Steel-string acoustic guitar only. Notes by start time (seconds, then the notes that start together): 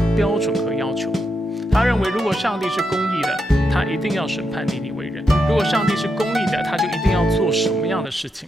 Already playing: A2 E3 A3 C#4
0.00 E4 A4
1.72 B2 F#3 D4 F#4
1.76 B4
3.49 C#3 E3 A3 C#4
3.54 A4
5.27 D3 E3 A3
5.31 E4 F#4
7.03 A2 E3 A3 C#4
7.08 E4 A4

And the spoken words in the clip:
标准和要求，他认为，如果上帝是公义的，他一定要审判尼尼为人；如果上帝是公义的，他就一定要做什么样的事情。